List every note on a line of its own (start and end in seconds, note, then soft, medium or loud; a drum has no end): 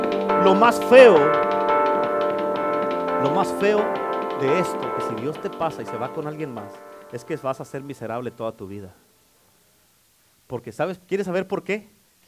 0.00 0.10 G1 loud
0.00 0.27 G3 medium
0.00 0.27 A#3 medium
0.00 0.27 D4 medium
0.00 0.28 F4 medium
0.00 0.28 A4 loud
0.00 closed hi-hat soft
0.00 high conga loud
0.12 0.45 G2 medium
0.12 closed hi-hat medium
0.21 closed hi-hat soft
0.28 0.37 G3 medium
0.28 0.37 A#3 medium
0.28 0.38 D4 medium
0.28 0.38 F4 medium
0.28 0.38 A4 medium
0.28 closed hi-hat medium
0.47 1.15 G2 medium
0.47 closed hi-hat medium
0.55 closed hi-hat soft
0.55 high conga medium
0.64 kick loud
0.64 closed hi-hat medium
0.82 closed hi-hat medium
0.98 1.07 G3 medium
0.98 1.07 A#3 medium
0.98 1.07 D4 medium
0.98 1.08 F4 medium
0.98 1.08 G4 loud
0.98 closed hi-hat medium
0.98 high conga medium
1.15 2.02 D#1 medium
1.15 1.66 G3 medium
1.15 1.66 A#3 medium
1.15 1.67 D4 medium
1.15 1.67 F4 medium
1.15 1.67 A4 loud
1.15 kick loud
1.15 closed hi-hat medium
1.34 closed hi-hat medium
1.43 closed hi-hat soft
1.43 high conga medium
1.51 closed hi-hat medium
1.60 closed hi-hat soft
1.68 2.01 G3 medium
1.68 2.01 A#3 medium
1.68 2.02 D4 medium
1.68 2.02 F4 medium
1.68 2.02 A4 loud
1.68 closed hi-hat medium
1.86 closed hi-hat medium
1.95 high conga medium
2.02 2.37 D#1 loud
2.02 2.53 G3 medium
2.02 2.54 A#3 medium
2.02 2.54 D4 medium
2.02 2.54 F4 medium
2.02 2.55 A4 medium
2.02 kick loud
2.02 closed hi-hat medium
2.21 closed hi-hat medium
2.30 kick medium
2.38 2.47 D#1 medium
2.38 closed hi-hat medium
2.38 high conga medium
2.48 2.55 D#1 medium
2.54 2.89 F1 loud
2.54 3.06 G3 medium
2.54 3.06 C4 medium
2.54 3.06 D4 medium
2.54 3.07 F4 medium
2.54 3.07 A4 medium
2.54 kick loud
2.54 closed hi-hat medium
2.73 closed hi-hat medium
2.82 closed hi-hat soft
2.82 high conga loud
2.91 3.24 F2 loud
2.91 closed hi-hat medium
3.00 closed hi-hat soft
3.07 3.16 G3 medium
3.07 3.16 C4 medium
3.07 3.17 D4 medium
3.07 3.17 F4 medium
3.07 3.17 A4 medium
3.07 closed hi-hat medium
3.25 3.79 F2 medium
3.25 closed hi-hat medium
3.35 closed hi-hat soft
3.35 high conga medium
3.43 kick loud
3.43 closed hi-hat medium
3.61 closed hi-hat medium
3.77 3.89 A1 loud
3.77 3.86 G3 medium
3.77 3.86 C4 medium
3.77 3.86 D4 medium
3.77 3.87 F4 medium
3.77 3.87 G4 loud
3.77 closed hi-hat medium
3.77 high conga medium
3.87 3.95 C2 medium
3.94 4.81 D1 loud
3.94 4.45 G3 medium
3.94 4.46 C4 medium
3.94 4.46 E4 medium
3.94 4.46 F4 medium
3.94 4.47 A4 medium
3.94 kick loud
3.94 closed hi-hat medium
4.13 closed hi-hat medium
4.22 closed hi-hat soft
4.22 high conga medium
4.30 closed hi-hat medium
4.40 closed hi-hat soft
4.47 4.80 G3 medium
4.47 4.80 C4 medium
4.47 4.81 E4 medium
4.47 4.81 F4 medium
4.47 4.81 A4 medium
4.47 closed hi-hat medium
4.65 closed hi-hat medium
4.75 high conga medium
4.82 5.19 D1 loud
4.82 5.16 G3 medium
4.82 5.16 C4 medium
4.82 5.17 E4 medium
4.82 5.17 F4 medium
4.82 5.17 A4 medium
4.82 kick loud
4.82 closed hi-hat medium
5.00 closed hi-hat medium
5.10 kick medium
5.17 5.26 G1 medium
5.17 closed hi-hat medium
5.17 high conga medium
5.27 5.34 G1 medium
5.34 5.69 G1 loud
5.34 5.85 G3 medium
5.34 5.85 A#3 medium
5.34 5.85 D4 medium
5.34 5.86 F4 medium
5.34 5.86 A4 medium
5.34 kick loud
5.34 closed hi-hat medium
5.53 closed hi-hat medium
5.62 closed hi-hat soft
5.62 high conga medium
5.70 6.04 G2 loud
5.70 closed hi-hat medium
5.79 closed hi-hat soft
5.87 5.95 G3 medium
5.87 5.96 A#3 medium
5.87 5.96 D4 medium
5.87 5.96 F4 medium
5.87 5.96 A4 loud
5.87 closed hi-hat medium
6.05 6.73 G2 medium
6.05 closed hi-hat medium
6.14 closed hi-hat soft
6.14 high conga medium
6.22 kick medium
6.22 closed hi-hat medium
6.40 closed hi-hat medium
6.56 6.65 G3 medium
6.56 6.65 A#3 medium
6.56 6.66 D4 medium
6.56 6.66 F4 medium
6.56 6.66 G4 loud
6.56 closed hi-hat medium
6.56 high conga medium
6.73 7.61 D#1 loud
6.73 7.24 G3 medium
6.73 7.25 A#3 medium
6.73 7.25 D4 medium
6.73 7.25 F4 medium
6.73 7.26 A4 loud
6.73 kick loud
6.73 closed hi-hat medium
6.92 closed hi-hat medium
7.01 closed hi-hat soft
7.01 high conga medium
7.10 closed hi-hat medium
7.19 closed hi-hat soft
7.26 7.59 G3 medium
7.26 7.60 A#3 medium
7.26 7.60 D4 medium
7.26 7.60 F4 medium
7.26 7.60 A4 medium
7.26 closed hi-hat medium
7.44 closed hi-hat medium
7.54 high conga medium
7.60 7.95 D#1 medium
7.60 8.11 G3 medium
7.60 8.12 A#3 medium
7.60 8.12 D4 medium
7.60 8.12 F4 medium
7.60 8.13 A4 medium
7.60 kick medium
7.60 closed hi-hat medium
7.80 closed hi-hat medium
7.89 kick medium
7.97 8.05 D#1 medium
7.97 closed hi-hat medium
7.97 high conga medium
8.06 8.13 D#1 medium
8.12 8.48 F1 medium
8.12 8.64 G3 medium
8.12 8.64 C4 medium
8.12 8.64 D4 medium
8.12 8.65 F4 medium
8.12 8.65 A4 loud
8.12 kick loud
8.12 closed hi-hat medium
8.32 closed hi-hat medium
8.40 closed hi-hat soft
8.40 high conga medium
8.49 8.83 F2 loud
8.49 closed hi-hat loud
8.59 closed hi-hat soft
8.66 8.75 G3 medium
8.66 8.75 C4 medium
8.66 8.75 D4 medium
8.66 8.75 F4 medium
8.66 8.75 A4 medium
8.66 kick medium
8.66 closed hi-hat medium
8.76 closed hi-hat soft
8.84 9.38 F2 medium
8.84 closed hi-hat medium
8.93 closed hi-hat soft
8.93 high conga medium
9.01 kick loud
9.01 closed hi-hat medium
9.19 closed hi-hat loud
9.36 9.47 A1 loud
9.36 9.44 G3 medium
9.36 9.45 C4 medium
9.36 9.45 D4 medium
9.36 9.45 F4 medium
9.36 9.45 G4 loud
9.36 closed hi-hat medium
9.36 high conga medium
9.46 9.53 C2 medium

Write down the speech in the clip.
Lo más feo, lo más feo de esto, que si Dios te pasa y se va con alguien más, es que vas a ser miserable toda tu vida. Porque, ¿sabes? ¿Quieres saber por qué?